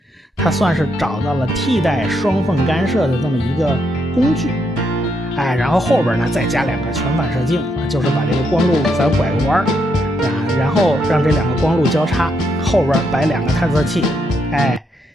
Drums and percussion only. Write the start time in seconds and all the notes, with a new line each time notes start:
8.04 snare
8.31 snare
8.59 snare
8.73 snare
8.86 snare
9.00 snare
9.13 kick, closed hi-hat
9.39 kick, closed hi-hat
9.67 snare, closed hi-hat
9.94 kick, closed hi-hat
10.22 closed hi-hat
10.49 closed hi-hat
10.76 snare, closed hi-hat
11.04 closed hi-hat
11.31 kick, closed hi-hat
11.58 kick, closed hi-hat
11.85 snare, closed hi-hat
12.12 kick, closed hi-hat
12.40 closed hi-hat
12.67 kick, closed hi-hat
12.94 snare, closed hi-hat
13.22 closed hi-hat
13.48 kick, closed hi-hat
13.75 kick, closed hi-hat
14.03 snare, closed hi-hat
14.30 kick, closed hi-hat
14.58 closed hi-hat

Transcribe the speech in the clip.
他算是找到了替代双缝干涉的这么一个工具，哎，然后后边呢再加两个全反射镜，就是把这个光路咱拐个弯儿，啊，然后让这两个光路交叉，后边摆两个探测器，哎，